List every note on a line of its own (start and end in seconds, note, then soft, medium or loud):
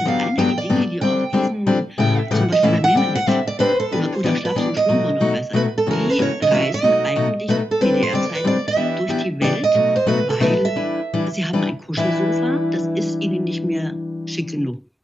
0.05 0.26 G2 medium
0.05 0.26 D3 medium
0.05 0.26 F#3 medium
0.05 0.26 B3 medium
0.05 0.26 D4 medium
0.05 0.26 G4 medium
0.05 0.37 F5 medium
0.38 0.49 G2 medium
0.38 0.49 D3 medium
0.38 0.49 F#3 medium
0.38 0.49 B3 loud
0.38 0.49 D4 medium
0.38 0.49 G4 loud
0.38 0.57 G5 loud
0.58 0.99 D5 medium
0.70 0.81 G2 medium
0.70 0.81 D3 medium
0.70 0.81 F#3 medium
0.70 0.81 B3 loud
0.70 0.81 D4 medium
0.70 0.81 G4 loud
1.01 1.23 D3 medium
1.01 1.23 G3 medium
1.01 1.23 C4 medium
1.01 1.23 D4 medium
1.01 1.23 G4 medium
1.01 1.50 G5 medium
1.33 1.45 D3 medium
1.33 1.45 G3 medium
1.33 1.45 C4 loud
1.33 1.45 D4 medium
1.33 1.45 G4 medium
1.66 1.78 D3 medium
1.66 1.78 G3 medium
1.66 1.78 C4 loud
1.66 1.78 D4 loud
1.66 1.78 G4 loud
1.98 2.19 A2 medium
1.98 2.19 C#3 medium
1.98 2.19 E3 medium
1.98 2.19 A3 medium
1.98 2.19 C#4 medium
1.98 2.19 G4 medium
1.98 2.18 G5 medium
2.18 2.31 E5 loud
2.31 2.42 A2 medium
2.31 2.42 C#3 medium
2.31 2.42 E3 loud
2.31 2.42 A3 loud
2.31 2.42 C#4 medium
2.31 2.42 G4 loud
2.31 2.50 F#5 loud
2.52 2.64 D#5 loud
2.63 2.74 A2 loud
2.63 2.74 C#3 medium
2.63 2.74 E3 loud
2.63 2.74 A3 loud
2.63 2.74 C#4 loud
2.63 2.75 G4 loud
2.63 2.83 E5 medium
2.84 2.96 F#5 loud
2.95 3.16 D3 medium
2.95 3.16 G3 medium
2.95 3.16 C4 medium
2.95 3.16 D4 medium
2.95 3.16 G4 medium
2.95 3.15 G5 loud
3.15 3.29 F#5 loud
3.27 3.39 D3 loud
3.27 3.39 G3 medium
3.27 3.39 C4 loud
3.27 3.39 D4 loud
3.27 3.39 G4 loud
3.27 3.47 E5 loud
3.47 3.58 D5 loud
3.59 3.71 D3 medium
3.59 3.71 G3 medium
3.59 3.71 C4 loud
3.59 3.71 D4 medium
3.59 3.71 G4 loud
3.59 3.79 B4 loud
3.59 3.84 C5 medium
3.80 3.91 A4 medium
3.92 4.13 E3 medium
3.92 4.13 B3 medium
3.92 4.13 D4 medium
3.92 4.13 G4 medium
3.92 3.98 B4 medium
4.12 4.25 C5 medium
4.24 4.35 E3 medium
4.24 4.36 B3 medium
4.24 4.36 D4 medium
4.24 4.36 G4 medium
4.24 4.44 D5 medium
4.45 4.56 B4 medium
4.56 4.68 E3 medium
4.56 4.68 B3 medium
4.56 4.68 D4 medium
4.56 4.68 G4 medium
4.56 4.76 D5 medium
4.77 5.38 D#5 medium
4.89 5.10 B2 medium
4.89 5.10 F#3 medium
4.89 5.10 A3 medium
4.89 5.10 D#4 medium
4.89 5.10 F#4 medium
5.20 5.32 B2 medium
5.20 5.32 F#3 medium
5.20 5.32 A3 medium
5.20 5.32 D#4 medium
5.20 5.33 F#4 medium
5.53 5.65 B2 medium
5.53 5.65 F#3 medium
5.53 5.65 A3 medium
5.53 5.65 D#4 loud
5.53 5.65 F#4 medium
5.53 5.61 B4 medium
5.78 5.89 A4 medium
5.86 6.07 F#2 medium
5.86 6.07 C#3 medium
5.86 6.07 E3 medium
5.86 6.07 A#3 medium
5.86 6.07 C#4 medium
5.86 6.07 F#4 medium
5.91 6.10 A#4 medium
6.10 6.21 B4 medium
6.18 6.30 F#2 medium
6.18 6.30 C#3 medium
6.18 6.30 E3 medium
6.18 6.30 A#3 medium
6.18 6.30 C#4 medium
6.18 6.30 F#4 medium
6.18 6.39 C#5 medium
6.42 6.53 D#5 medium
6.51 6.62 F#2 medium
6.51 6.62 C#3 medium
6.51 6.62 E3 medium
6.51 6.62 A#3 medium
6.51 6.62 C#4 medium
6.51 6.63 F#4 medium
6.51 6.73 E5 medium
6.74 7.33 D#5 loud
6.84 7.04 B2 medium
6.84 7.04 F#3 medium
6.84 7.04 A3 medium
6.84 7.04 D#4 medium
6.84 7.04 F#4 medium
7.16 7.27 B2 medium
7.16 7.27 F#3 medium
7.16 7.27 A3 medium
7.16 7.27 D#4 medium
7.16 7.27 F#4 medium
7.48 7.59 B2 medium
7.48 7.59 F#3 medium
7.48 7.60 A3 medium
7.48 7.60 D#4 medium
7.48 7.60 F#4 medium
7.48 7.55 B4 medium
7.71 7.81 A4 medium
7.81 8.01 D3 medium
7.81 8.01 G3 medium
7.81 8.01 C4 medium
7.81 8.02 D4 medium
7.81 8.02 G4 medium
7.81 8.01 B4 medium
8.03 8.14 C5 medium
8.12 8.24 D3 medium
8.12 8.24 G3 medium
8.12 8.24 C4 medium
8.12 8.24 D4 medium
8.12 8.24 G4 medium
8.12 8.35 D5 medium
8.35 8.46 B4 medium
8.44 8.56 D3 medium
8.44 8.56 G3 medium
8.44 8.56 C4 medium
8.44 8.56 D4 medium
8.44 8.56 G4 medium
8.44 8.67 D5 medium
8.68 9.27 E5 medium
8.77 8.98 E3 medium
8.77 8.98 B3 medium
8.77 8.98 D4 medium
8.77 8.98 G4 medium
9.09 9.20 E3 medium
9.09 9.20 B3 medium
9.09 9.21 D4 medium
9.09 9.21 G4 medium
9.41 9.53 E3 medium
9.41 9.53 B3 medium
9.41 9.53 D4 medium
9.41 9.53 G4 medium
9.41 9.62 D5 medium
9.64 9.93 D#5 loud
9.74 9.95 B2 medium
9.74 9.95 F#3 medium
9.74 9.95 A3 medium
9.74 9.96 D#4 medium
9.74 9.95 F#4 medium
9.96 10.08 C5 medium
10.06 10.18 B2 medium
10.06 10.18 F#3 medium
10.06 10.18 A3 medium
10.06 10.18 D#4 medium
10.06 10.19 F#4 medium
10.06 10.29 B4 medium
10.30 10.42 A4 medium
10.40 10.52 B2 medium
10.40 10.52 F#3 medium
10.40 10.53 A3 medium
10.40 10.53 D#4 medium
10.40 10.53 F#4 medium
10.40 10.63 B4 medium
10.65 11.77 E5 medium
10.75 10.99 E3 medium
10.75 10.99 G3 medium
10.75 10.99 D4 medium
10.75 11.00 E4 medium
10.75 10.99 B4 medium
11.13 11.27 E3 medium
11.13 11.27 G3 medium
11.13 11.27 D4 medium
11.13 11.27 E4 medium
11.13 11.27 B4 medium
11.53 11.68 E3 medium
11.53 11.68 G3 medium
11.53 11.68 D4 medium
11.53 11.68 E4 medium
11.53 11.68 B4 medium
11.97 14.68 E3 medium
11.97 14.68 G3 medium
11.97 14.68 D4 medium
11.97 14.68 E4 medium
11.97 14.68 B4 medium
11.97 14.68 E5 medium